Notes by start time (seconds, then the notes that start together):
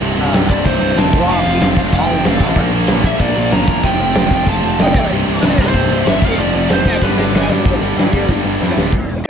0.00 C1 C2 G2 C3, crash
0.16 C1 C2 G2 C3, crash
0.32 C1 C2 G2 C3, snare, crash
0.49 C1 C2 G2 C3 D5, kick, crash
0.65 C1 C2 G2 C3 C5, kick, crash
0.80 C1 C2 G2 C3, crash
0.96 E1 C2 G2 C3 A5, snare, crash
1.13 F1 F2 C3 F3, kick, crash
1.29 F1 F2 C3 F3 F5, crash
1.44 F1 F2 C3 F3, crash
1.61 F1 F2 C3 F3, snare, crash
1.76 F1 F2 C3 F3 F5, kick, crash
1.92 F1 F2 C3 F3 G5, kick, crash
2.09 F1 F2 C3 F3, crash
2.24 F1 F2 C3 F3 F5, snare, crash
2.40 A1 F2 C3 F3, kick, crash
2.56 A#1 A#2 F3 A#3, kick, crash
2.72 A#1 A#2 F3 A#3, crash
2.87 A#1 A#2 F3 A#3, snare, crash
3.04 A#1 A#2 F3 A#3 E5, kick, crash
3.20 A#1 A#2 F3 A#3 D5, kick, crash
3.35 A#1 A#2 F3 A#3, crash
3.51 G1 A#2 F3 A#3 A#5, snare, crash
3.67 E1 A#2 F3 A#3, kick, crash
3.84 F1 F2 C3 F3 G5, kick, crash
3.99 F1 F2 C3 F3, crash
4.14 F1 F2 C3 F3, snare, crash
4.30 F1 F2 C3 F3 G5, kick, crash
4.46 F1 F2 C3 F3 A5, kick, crash
4.63 F1 F2 C3 F3, crash
4.79 F1 F2 C3 F3 G5, snare, crash
4.94 C1 C2 G2 C3, kick, crash
5.09 C1 C2 G2 C3, crash
5.26 C1 C2 G2 C3, crash
5.42 C1 C2 G2 C3, snare, crash
5.58 C1 C2 G2 C3, kick, crash
5.62 C5
5.73 C1 G2 C3, kick, crash
5.77 C2
5.89 C1 C2 G2, crash
5.93 C3
6.06 G1 C2 G2 C3 E5, snare, crash
6.22 F1 F2 C3 F3 F5, kick, crash
6.37 F1 F2 C3 F3 D5, crash
6.53 F1 F2 C3 F3, crash
6.69 F1 F2 C3 F3 C5, snare, crash
6.84 F1 F2 C3 F3, kick, crash
7.02 G1 G2 D3 G3 B4, kick, snare
7.17 G1 G2 D3 G3, snare
7.33 G1 G2 D3 G3, snare
7.49 G2 D3 G3, snare
7.65 G1 G2 D3 G3, kick, crash
7.81 G1 G2 D3 G3
7.97 G2 D3 G3, snare, crash
8.13 G1 G2 D3 G3, kick
8.28 G1 G2 D3 G3, kick, crash
8.44 G1 G2 D3 G3
8.61 F2 G2 D3 G3, snare
8.77 D1 G2 D3 G3, snare
8.92 C1, kick, open hi-hat
9.09 E1, open hi-hat